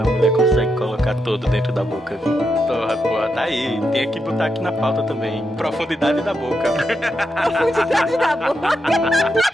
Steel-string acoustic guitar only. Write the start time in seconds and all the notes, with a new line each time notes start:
0.04 B2 B4
0.22 A4
0.39 F#4
0.51 B2 B3
0.98 B2
1.45 B2
1.76 D#4
1.91 E2 B4
2.22 D4 B4
2.39 E2 E4
2.56 G4
2.73 E4 B4
2.86 E2 D5
3.04 B4
3.19 E4
3.33 F#2
3.66 G#2
3.81 A2 C#4
4.14 C#4
4.29 A2 C#4
4.63 E4
4.77 A2
5.08 E4
5.24 G#2
5.57 F#2
5.72 E2 B4
6.02 D4 B4
6.18 E2 E4
6.34 G4
6.50 E4 B4
6.65 E2 D5
6.81 B4
6.97 E4
7.12 E2
7.44 E4
7.59 E2 E4
7.93 E4
8.09 E2 E4
8.40 B4
8.55 E2 D4
8.87 G#3 E4
9.03 E2
9.19 G4
9.34 E4 A4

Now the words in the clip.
a mulher consegue colocar todo dentro da boca, viu? Porra, porra, tá aí. Tem que botar aqui na pauta também. Profundidade da boca. Profundidade da boca.